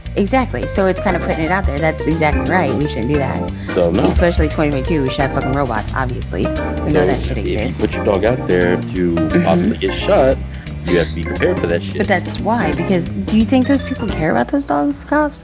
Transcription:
0.05 tonewheel organ A#1, kick, ride
0.27 ride
0.40 tonewheel organ G1, kick, hi-hat pedal, ride
0.62 hollow-body jazz guitar C5, ride
0.74 tonewheel organ F1, hollow-body jazz guitar C#5, kick, ride
0.96 hollow-body jazz guitar D#5, ride
1.08 tonewheel organ C2 F3 A#3 C4 C#4 G4, hollow-body jazz guitar E5, kick, hi-hat pedal, ride
1.20 snare
1.30 hollow-body jazz guitar G5, snare, ride
1.43 tonewheel organ D2, hollow-body jazz guitar F5, kick, snare, ride
1.64 tonewheel organ D2, hollow-body jazz guitar D5, kick, ride
1.77 tonewheel organ D#2, hollow-body jazz guitar C5, kick, hi-hat pedal, ride
1.88 tonewheel organ D2
1.98 tonewheel organ A#1, hollow-body jazz guitar A#4, ride
2.11 tonewheel organ F2, hollow-body jazz guitar G#4, kick, snare, ride
2.32 tonewheel organ F3 C4 D4 G4 G#4, hollow-body jazz guitar C4, kick, ride
2.45 tonewheel organ G2, hollow-body jazz guitar F4, kick, hi-hat pedal, ride
2.67 hollow-body jazz guitar G#4, snare, ride
2.80 tonewheel organ D2, kick, ride
2.85 hollow-body jazz guitar A4
3.02 ride
3.14 tonewheel organ F2 F3 A3 C4 D4 A4, kick, hi-hat pedal, ride
3.35 ride
3.48 tonewheel organ G2, kick, ride
3.68 tonewheel organ G2 F3 A#3 B3 D#4 G4, snare, ride
3.82 tonewheel organ D#2, hi-hat pedal
3.93 snare
4.05 snare
4.16 tonewheel organ C2, hollow-body jazz guitar D#5, kick, crash
4.31 hollow-body jazz guitar F5
4.37 tonewheel organ C2, kick, ride
4.42 hollow-body jazz guitar D#5
4.50 tonewheel organ A#1, hollow-body jazz guitar D5, kick, hi-hat pedal, ride
4.72 hollow-body jazz guitar C5, ride
4.84 tonewheel organ G#1, hollow-body jazz guitar A#4, kick, ride
5.06 tonewheel organ G#1, hollow-body jazz guitar D5, ride
5.19 tonewheel organ G1 D#3 A#3 C4 D4 G4, kick, hi-hat pedal, ride
5.23 hollow-body jazz guitar G5
5.41 hollow-body jazz guitar F5, ride
5.53 tonewheel organ F1, kick, ride
5.64 snare
5.74 snare, ride
5.87 tonewheel organ A1, kick, hi-hat pedal, ride
6.09 ride
6.21 tonewheel organ C2, kick, ride
6.43 hollow-body jazz guitar D#4 D#5, ride
6.56 tonewheel organ D#2 D#3 A3 C4 D4 G4, hollow-body jazz guitar D4 D5, kick, hi-hat pedal, ride
6.77 ride
6.90 tonewheel organ A#1, kick, ride
7.01 snare
7.11 snare, ride
7.23 tonewheel organ C2, kick, hi-hat pedal, ride
7.45 ride
7.58 tonewheel organ D2, kick, ride
7.79 snare, ride
7.92 tonewheel organ F2 F3 G#3 C4 D4 G4, kick, hi-hat pedal, ride
8.14 ride
8.27 tonewheel organ C3 D#3 A#3 C4 D4 G4, kick, ride
8.49 snare, ride
8.61 tonewheel organ A#2 D#3 A#3 C4 D4 G4, kick, hi-hat pedal, ride
8.82 ride
8.95 tonewheel organ F2, kick, ride
9.17 hollow-body jazz guitar D#4 D#5, ride
9.29 tonewheel organ G2, hollow-body jazz guitar D4 D5, kick, hi-hat pedal, ride
9.51 snare, ride
9.64 tonewheel organ F2, kick, ride
9.76 tonewheel organ D2
9.86 tonewheel organ A#1 F3 C4 D4 F4, ride
9.98 tonewheel organ A#1 G#3 D4 F4 G#4, kick, hi-hat pedal, ride
10.19 hollow-body jazz guitar G#3 D4 G4, ride
10.32 tonewheel organ C2, kick, ride
10.53 tonewheel organ C2, ride
10.66 tonewheel organ D2, kick, hi-hat pedal, ride
10.88 hollow-body jazz guitar D#3 C#4 G4 C5, ride
11.01 tonewheel organ D#2, kick, ride
11.23 tonewheel organ F3 C4 C#4 F4, ride
11.35 tonewheel organ F2, kick, hi-hat pedal, ride
11.40 tonewheel organ G3 C#4 D#4 G4
11.57 hollow-body jazz guitar D#3 C#4 G4 C5, ride
11.69 tonewheel organ G2, kick, ride
11.91 ride
12.03 tonewheel organ G#2, kick, hi-hat pedal, ride
12.15 snare
12.25 snare, ride
12.38 tonewheel organ A#2, kick, ride
12.49 tonewheel organ G#2
12.60 tonewheel organ F2 F4, hollow-body jazz guitar G#3 D4 G4, ride
12.64 tonewheel organ F3 C4 D4
12.72 tonewheel organ C3, kick, hi-hat pedal, ride
12.78 tonewheel organ G#3 D4 F4 G#4
12.94 ride
13.06 tonewheel organ G#2, kick, ride
13.18 tonewheel organ F2
13.27 tonewheel organ D2, snare, ride
13.40 tonewheel organ G2, kick, hi-hat pedal, ride
13.62 tonewheel organ D#5, ride
13.74 tonewheel organ F2, kick, ride
13.79 tonewheel organ D5
13.95 tonewheel organ F2 A#4, ride
14.08 tonewheel organ A#1, hollow-body jazz guitar G#3 D4 G4, kick, hi-hat pedal, ride
14.12 tonewheel organ F4

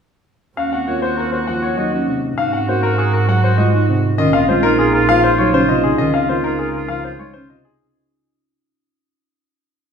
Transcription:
0.57 double bass D#2, marimba C#4, oboe F#4, grand piano F5
0.72 marimba C4, oboe F#4, grand piano F#5
0.87 grand piano A#3 C#5, marimba F4, oboe F#4
1.02 oboe F#4, grand piano C5
1.17 oboe F#4, marimba A#4, grand piano A#4
1.32 oboe F#4, grand piano C5
1.47 grand piano F3 F#5, oboe F#4
1.62 oboe F#4, grand piano C#5
1.77 grand piano F#3 D#5, marimba D#4, oboe F#4
1.93 marimba C#4, oboe F#4
2.08 grand piano C3, oboe F#4
2.38 double bass G#2, marimba D#4, oboe F#4, grand piano F5
2.53 marimba C4, oboe F#4, grand piano F#5
2.68 grand piano A#3 C5, marimba F#4, oboe F#4
2.83 oboe F#4, grand piano A#4
2.98 oboe F#4, grand piano G#4, marimba A#4
3.13 oboe F#4, grand piano A#4
3.28 grand piano F#3 F#5, oboe F#4
3.43 oboe F#4, grand piano C5
3.58 grand piano G#3 D#5, marimba F4, oboe F#4
3.73 marimba D#4, oboe F#4
3.89 grand piano C3, oboe F#4
4.18 double bass A#1, grand piano D#3 D#5, marimba C#4, oboe F4
4.33 marimba C4, oboe F4, grand piano F5
4.49 grand piano G#3 C5, marimba F4, oboe F4
4.63 marimba D#4, oboe F4, grand piano A#4
4.79 oboe F4, grand piano G#4, marimba G#4
4.93 marimba D#4, oboe F4, grand piano A#4
5.09 grand piano F3 F5, oboe F4
5.24 oboe F4, grand piano C5
5.38 grand piano F#3 C#5, marimba D#4, oboe F4
5.53 grand piano C#3 C5, marimba C#4, oboe F4
5.69 grand piano C3 D#5, marimba F4, oboe F4
5.83 marimba D#4, grand piano G#4
5.98 double bass C#2, grand piano D#3 D#5, marimba C#4, oboe F4
6.14 marimba C4, oboe F4, grand piano F5
6.29 grand piano A#3 C5, marimba F4, oboe F4
6.44 marimba D#4, oboe F4, grand piano A#4
6.59 oboe F4, grand piano G#4, marimba A#4
6.74 marimba D#4, oboe F4, grand piano A#4
6.88 grand piano F3 F5, oboe F4
7.04 oboe F4, grand piano C5
7.19 grand piano G#3 C#5, oboe F4
7.34 grand piano C#3 C5, marimba C#4, oboe F4
7.50 grand piano C3 D#5, oboe F4
7.65 marimba D#4, grand piano G#4

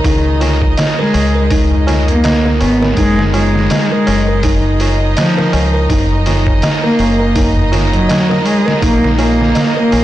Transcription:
Already playing: violin section D#4 D#5
0.04 fingered electric bass C#2, music box D#4, kick, open hi-hat, tabla na
0.25 tabla na
0.40 music box F4, snare, open hi-hat, tabla na
0.62 kick
0.77 music box D#5, snare, open hi-hat, tabla na
0.97 cello G#3, music box A#4, snare, tabla na
1.14 fingered electric bass C#2, open hi-hat, tabla na
1.34 music box A#4, tabla na
1.50 music box D#4, kick, open hi-hat, tabla na
1.71 tabla na, tabla ge
1.87 music box F4, snare, open hi-hat, tabla na
2.08 cello A#3, closed hi-hat, tabla na, tabla ge
2.24 music box D#5, snare, open hi-hat, tabla na
2.45 music box A#4, snare
2.61 fingered electric bass G#1, cello B3, open hi-hat, tabla na
2.82 music box A#4, snare, tabla na
2.97 fingered electric bass F#1, cello G#3, violin section D#4 D#5, music box D#4, kick, open hi-hat, tabla na
3.18 snare, tabla na
3.34 cello G#3, music box F4, open hi-hat, tabla na
3.54 snare, tabla na
3.70 music box D#5, snare, open hi-hat, tabla na
3.91 cello G#3, music box A#4, tabla na
4.07 fingered electric bass F#1, open hi-hat, tabla na
4.28 music box A#4, tabla na
4.43 music box D#4, kick, open hi-hat, tabla na
4.64 tabla na
4.80 music box F4, open hi-hat, tabla na
5.01 tabla na
5.17 cello F3, music box D#5, snare, open hi-hat, tabla na
5.38 music box A#4, snare
5.53 fingered electric bass C#2, open hi-hat, tabla na
5.73 music box A#4, tabla na
5.90 fingered electric bass F#1, music box D#4, kick, open hi-hat, tabla na
6.11 tabla na
6.26 music box F4, snare, open hi-hat, tabla na
6.47 kick, tabla na
6.62 music box D#5, snare, open hi-hat, tabla na
6.84 cello A#3, music box A#4, snare, tabla na
6.99 fingered electric bass F#1, open hi-hat, tabla na
7.20 music box A#4, tabla na
7.35 music box D#4, kick, open hi-hat, tabla na
7.57 tabla na, tabla ge
7.72 music box F4, snare, open hi-hat, tabla na
7.92 cello F#3, closed hi-hat, tabla na, tabla ge
8.09 music box D#5, snare, open hi-hat, tabla na
8.30 music box A#4, snare
8.46 cello G#3, open hi-hat, tabla na
8.66 music box A#4, snare, tabla na
8.82 fingered electric bass A#1, cello A#3, music box D#4, kick, open hi-hat, tabla na
9.03 snare, tabla na
9.18 cello A#3, music box F4, open hi-hat, tabla na
9.40 snare, tabla na
9.55 music box D#5, snare, open hi-hat, tabla na
9.77 cello A#3, music box A#4, tabla na
9.92 fingered electric bass A#1, open hi-hat, tabla na

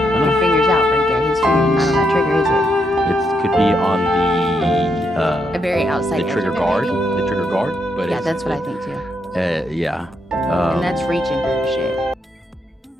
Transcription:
Already playing: grand piano C2 E3 A3 C4 A4 C5 F5, alto saxophone A4
1.43 grand piano E2 E3 G3 C4 E5 G5 C6, alto saxophone G4
1.93 grand piano B5
2.45 grand piano A5
2.97 grand piano G5
3.53 grand piano F2 A3 C4 A4 C5 F5, alto saxophone A4
4.06 grand piano G5
4.61 grand piano F2 A3 C4 A4 C5 F5, alto saxophone F4
5.19 alto saxophone A4
5.73 grand piano G2 G3 B3 D4 G4 B4 E5, alto saxophone B4
6.89 grand piano G2 G3 B3 D4 G4 B4 D5
10.31 grand piano C2 G3 C4 E4 C5 E5 A5, alto saxophone C5
10.87 grand piano G5
11.44 grand piano G4 C5 E5
11.98 grand piano G5

